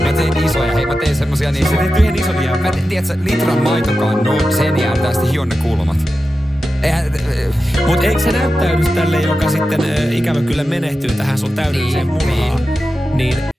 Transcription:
0.00 0.49 D#2 medium
0.00 0.33 F4 medium
0.00 0.33 G#4 medium
0.00 0.33 B4 medium
0.00 0.32 F5 loud
0.32 0.52 G#4 medium
0.32 0.51 D#5 loud
0.32 ride soft
0.36 0.52 D#4 medium
0.36 0.52 B4 medium
0.50 0.85 A#1 medium
0.50 1.04 F4 medium
0.50 1.04 F5 loud
0.50 kick soft
0.50 ride medium
0.54 1.04 A#4 medium
0.54 1.04 D5 medium
0.88 0.97 A#1 soft
1.05 1.60 D2 loud
1.05 kick soft
1.05 hi-hat pedal medium
1.05 ride medium
1.43 ride soft
1.62 2.16 D#2 medium
1.62 2.00 F#4 medium
1.62 2.00 C#5 medium
1.62 2.00 D#5 medium
1.62 2.00 F#5 loud
1.62 kick soft
1.62 snare soft
1.62 ride medium
1.99 2.19 F4 medium
1.99 2.19 F5 medium
1.99 kick medium
2.17 2.72 F2 loud
2.17 2.71 F#4 medium
2.17 2.71 C#5 medium
2.17 2.71 D#5 medium
2.17 2.70 F#5 medium
2.17 kick soft
2.17 hi-hat pedal medium
2.17 ride medium
2.54 ride soft
2.73 3.27 F#2 medium
2.73 kick soft
2.73 ride medium
3.28 3.83 A#2 medium
3.28 3.67 D#4 medium
3.28 3.66 D#5 medium
3.28 kick soft
3.28 hi-hat pedal medium
3.28 ride medium
3.32 3.67 F#4 medium
3.32 3.67 A#4 medium
3.48 snare soft
3.66 3.85 C#4 medium
3.66 3.85 F#4 medium
3.66 3.85 A#4 medium
3.66 3.85 C#5 loud
3.66 snare soft
3.66 ride soft
3.84 4.39 G#2 medium
3.84 4.23 F#4 medium
3.84 kick soft
3.84 ride medium
3.88 4.23 C4 medium
3.88 4.23 G#4 medium
3.88 4.23 C5 medium
4.25 4.75 D#4 medium
4.25 4.76 A#4 medium
4.25 4.76 C5 medium
4.25 4.75 D#5 loud
4.39 4.94 F#2 medium
4.39 kick soft
4.39 hi-hat pedal medium
4.39 ride medium
4.77 5.31 C4 medium
4.77 5.31 F#4 medium
4.77 5.31 G#4 medium
4.77 5.31 C5 medium
4.77 snare soft
4.95 5.50 F2 medium
4.95 kick soft
4.95 ride medium
5.51 6.05 D#2 loud
5.51 kick soft
5.51 hi-hat pedal medium
5.51 ride medium
6.07 6.61 C#2 medium
6.07 kick soft
6.07 ride medium
6.63 7.17 C2 medium
6.63 kick soft
6.63 hi-hat pedal medium
6.63 ride medium
7.18 7.73 B1 loud
7.18 kick soft
7.18 ride medium
7.74 8.28 C#2 loud
7.74 8.12 F4 medium
7.74 8.12 B4 medium
7.74 8.12 C#5 medium
7.74 8.12 F5 loud
7.74 kick soft
7.74 hi-hat pedal medium
7.74 ride medium
8.14 8.31 D#4 medium
8.14 8.31 G#4 medium
8.14 8.31 B4 medium
8.14 8.31 D#5 medium
8.30 8.84 D#2 medium
8.30 8.68 C#4 medium
8.30 8.67 F#4 medium
8.30 8.68 A#4 medium
8.30 8.68 C#5 medium
8.30 kick soft
8.30 ride medium
8.69 9.20 F4 loud
8.69 9.20 F5 loud
8.85 9.40 F#2 medium
8.85 kick soft
8.85 hi-hat pedal medium
8.85 ride medium
9.23 9.76 D#4 medium
9.23 9.75 A#4 medium
9.23 9.75 C5 medium
9.23 9.75 D#5 loud
9.23 ride soft
9.41 9.96 G#2 medium
9.41 kick soft
9.41 ride medium
9.79 snare medium
9.96 10.51 A#2 loud
9.96 kick soft
9.96 hi-hat pedal medium
9.96 ride medium
10.34 ride soft
10.52 11.07 C#3 medium
10.52 kick soft
10.52 ride medium
11.08 11.63 G#2 medium
11.08 kick soft
11.08 hi-hat pedal medium
11.08 ride medium
11.46 ride soft
11.64 12.19 F2 medium
11.64 kick soft
11.64 ride medium
11.80 12.00 F#4 medium
11.95 12.08 F4 medium
12.09 12.19 D#4 medium
12.20 12.75 C#2 loud
12.20 12.40 F4 medium
12.20 kick soft
12.20 hi-hat pedal medium
12.20 ride medium
12.38 12.57 G#3 soft
12.52 12.64 B3 medium
12.57 ride soft
12.67 12.76 D#4 medium
12.76 13.30 F#1 medium
12.76 kick soft
12.76 ride medium
12.80 12.97 E4 medium
12.95 13.13 C#4 medium
13.05 13.19 D#4 loud
13.20 13.31 D4 medium
13.31 13.51 G#1 medium
13.31 kick soft
13.31 hi-hat pedal medium
13.31 ride medium
13.35 13.51 C#4 medium

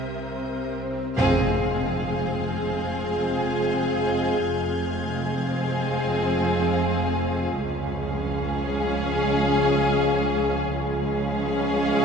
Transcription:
0.00 0.94 C2 soft
0.00 0.94 C3 soft
0.00 0.94 C4 soft
0.00 0.94 A#4 soft
0.00 0.77 E5 soft
0.00 0.74 D#6 soft
0.00 0.74 G6 soft
0.00 swell soft
1.17 4.36 F1 medium
1.17 2.35 F2 medium
1.17 4.37 F2 medium
1.17 4.36 F3 medium
1.17 4.36 G#3 medium
1.17 4.36 C4 medium
1.17 4.37 C4 medium
1.17 4.37 G#4 medium
1.17 4.37 F5 medium
1.17 7.15 F6 soft
1.17 impact medium
2.00 7.16 G6 soft
2.82 7.17 G#6 soft
4.40 7.55 F1 medium
4.40 7.55 F2 medium
4.40 7.41 F3 medium
4.40 7.41 G#3 medium
4.40 7.55 C4 medium
4.40 7.55 G#4 medium
4.40 7.55 F5 medium
7.58 10.69 C#2 medium
7.58 10.70 C#2 medium
7.58 10.69 F3 medium
7.58 10.70 G#3 medium
7.58 10.70 C#4 medium
7.58 10.57 C#4 medium
7.58 10.70 G#4 medium
7.58 10.57 G#4 medium
7.58 10.70 F5 medium
10.73 12.04 C#2 medium
10.73 12.04 F3 medium
10.73 12.04 G#3 medium
10.73 12.04 C#4 medium
10.73 12.04 G#4 medium
10.73 12.04 F5 medium

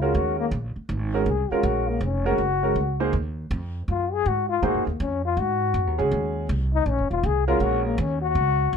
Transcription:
0.00 0.13 C#2 medium
0.00 0.49 G#3 medium
0.00 0.49 C#4 medium
0.00 0.17 F4 medium
0.00 0.50 F#4 medium
0.00 0.50 A#4 medium
0.15 0.51 D#2 medium
0.15 0.39 F#4 loud
0.39 0.47 A#3 medium
0.51 0.74 A#1 loud
0.76 muted upright bass stroke soft
0.89 1.25 G#1 medium
1.14 1.25 G#3 medium
1.14 1.26 C#4 medium
1.14 1.26 F#4 medium
1.14 1.26 A#4 medium
1.26 1.49 C2 medium
1.26 1.53 G#4 medium
1.51 1.99 G#3 medium
1.51 1.99 C#4 medium
1.51 1.67 F4 medium
1.51 1.99 F#4 medium
1.51 1.99 A#4 medium
1.51 muted upright bass stroke soft
1.63 2.00 A#1 medium
1.63 1.90 F#4 loud
1.89 2.05 A#3 medium
2.01 2.37 F1 loud
2.01 2.28 C#4 medium
2.25 2.37 G#3 medium
2.25 2.37 C#4 medium
2.25 2.38 F#4 medium
2.25 3.14 F#4 loud
2.25 2.38 A#4 medium
2.38 2.75 F#1 medium
2.63 2.75 G#3 medium
2.63 2.75 C#4 medium
2.63 2.75 F#4 medium
2.63 2.75 A#4 medium
2.76 3.12 C#2 medium
3.00 3.12 A#3 medium
3.00 3.12 D#4 medium
3.00 3.12 G#4 medium
3.00 3.12 C5 medium
3.13 3.49 D#2 medium
3.51 3.87 F2 loud
3.88 4.24 F#2 medium
3.88 4.15 F4 loud
4.13 4.30 G#4 loud
4.26 4.62 G#2 medium
4.26 4.48 F#4 loud
4.49 4.66 F4 loud
4.62 4.76 A#2 medium
4.62 4.84 A#3 medium
4.62 4.84 D#4 medium
4.62 4.87 F#4 loud
4.62 4.84 G#4 medium
4.62 4.84 C5 medium
4.74 4.86 F#2 medium
4.87 4.99 D#2 medium
4.87 5.02 A#3 medium
5.00 5.36 F2 loud
5.00 5.25 C#4 medium
5.25 5.41 F4 loud
5.37 5.73 G#2 medium
5.37 6.13 F#4 loud
5.74 5.87 F#2 medium
5.87 5.99 D#2 medium
5.98 6.11 C#2 medium
5.98 6.46 G#3 medium
5.98 6.46 C#4 medium
5.98 6.46 F#4 medium
5.98 6.46 G#4 medium
6.11 6.48 D#2 medium
6.49 6.85 C2 loud
6.74 6.91 D#4 loud
6.86 7.00 A#1 medium
6.86 7.10 C#4 loud
6.99 7.10 F#1 medium
7.11 7.22 D#1 medium
7.11 7.27 F4 loud
7.23 7.60 C2 medium
7.23 7.47 G#4 loud
7.48 7.95 G#3 medium
7.48 7.95 C#4 medium
7.48 7.63 F4 loud
7.48 7.95 F#4 medium
7.48 7.96 A#4 medium
7.60 7.97 A#1 medium
7.60 7.85 F#4 loud
7.85 8.01 A#3 medium
7.98 8.34 D#2 loud
7.98 8.21 C#4 medium
8.22 8.76 F#4 loud
8.35 8.71 C#2 medium
8.73 8.76 A#1 medium

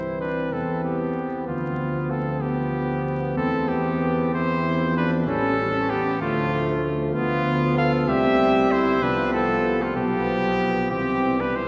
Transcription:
0.00 0.48 C2 medium
0.00 1.43 E3 medium
0.00 1.49 C4 medium
0.00 0.23 E4 medium
0.00 0.16 C5 medium
0.21 0.52 D4 medium
0.21 0.54 B4 medium
0.52 1.49 E2 medium
0.52 0.83 C4 medium
0.52 0.83 A4 medium
0.84 1.46 B3 medium
0.84 1.46 G4 medium
1.47 3.36 D2 medium
1.47 2.41 F3 medium
1.47 2.12 B3 medium
1.47 2.26 B3 medium
1.47 2.12 F4 medium
2.10 2.42 C4 medium
2.10 2.43 A4 medium
2.41 3.38 F3 medium
2.41 3.35 B3 medium
2.41 3.39 B3 medium
2.41 3.36 G4 medium
3.36 5.28 E2 medium
3.36 4.34 E3 medium
3.36 3.68 C4 medium
3.36 4.33 C4 medium
3.36 3.70 A4 medium
3.68 4.36 B3 medium
3.68 4.33 G4 medium
4.34 4.81 E3 medium
4.34 5.26 C4 medium
4.34 4.96 E4 medium
4.34 4.96 C5 loud
4.82 5.29 F3 medium
4.96 5.26 D4 medium
4.96 5.11 B4 medium
5.27 5.94 A1 medium
5.27 5.94 G3 medium
5.27 5.91 C#4 medium
5.27 5.93 C#4 medium
5.27 5.91 A4 loud
5.89 6.22 B3 medium
5.89 6.21 G4 loud
6.21 7.11 D2 medium
6.21 7.12 F3 medium
6.21 6.88 A3 medium
6.21 7.16 A3 medium
6.21 6.87 F4 loud
7.14 8.10 D2 medium
7.14 8.11 F3 medium
7.14 8.10 B3 medium
7.14 7.73 B3 medium
7.14 7.74 F4 loud
7.78 8.09 A4 medium
7.78 7.92 F5 loud
8.08 9.01 C2 medium
8.08 9.04 G3 medium
8.08 9.01 C4 medium
8.08 8.70 G4 loud
8.08 8.73 E5 loud
8.71 9.01 E4 medium
8.71 9.04 C5 loud
9.01 9.94 C2 medium
9.01 9.96 F3 medium
9.01 9.94 B3 medium
9.01 9.33 D4 medium
9.01 9.32 B4 loud
9.33 9.79 C4 loud
9.33 9.84 A4 loud
9.80 9.87 A3 medium
9.80 9.96 F4 medium
9.95 10.90 B1 medium
9.95 10.93 F3 medium
9.95 10.92 B3 medium
9.95 10.90 B3 medium
9.95 10.90 G4 loud
10.91 11.68 C2 medium
10.91 11.68 E3 medium
10.91 11.41 C4 medium
10.91 11.42 G4 loud
11.39 11.68 B3 medium
11.39 11.57 D4 medium
11.39 11.58 B4 medium
11.55 11.68 E4 medium
11.55 11.68 C5 medium

